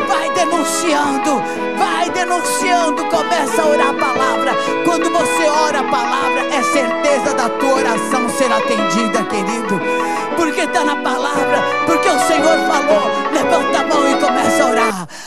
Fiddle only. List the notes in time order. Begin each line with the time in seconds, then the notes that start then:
0.01 C#5
0.54 E5
0.89 F#4
1.07 G#4
1.42 B4
1.57 B4
1.77 G#4
1.93 A4
2.11 B4
2.99 G#4
3.15 A4
3.49 B4
3.66 B4
3.98 D5
4.16 E5
4.53 C#5
4.67 B4
5.02 C#5
5.20 B4
5.55 B4
5.74 G#4
6.08 B4
6.23 B4
6.42 C#5
6.58 D5
6.75 E5
7.10 G#4
7.23 A4
7.60 B4
7.75 B4
7.95 C#5
8.12 D5
8.29 C#5
8.44 C#5 D5
8.59 B4 C#5
8.78 E5
9.14 F#4
9.31 G#4
9.49 A4
9.67 B4
9.83 B4
10.00 G#4 A4
10.20 A4
10.37 B4
11.36 B4
11.55 C#5
11.72 D5
11.88 D5
12.06 F#5
12.21 E5
12.37 F#5
12.73 D5
12.90 C#5
13.25 A4
13.42 B4
13.60 C#5
13.79 E5
13.96 E5
14.14 F#5
14.27 E5
14.42 E5
14.78 D5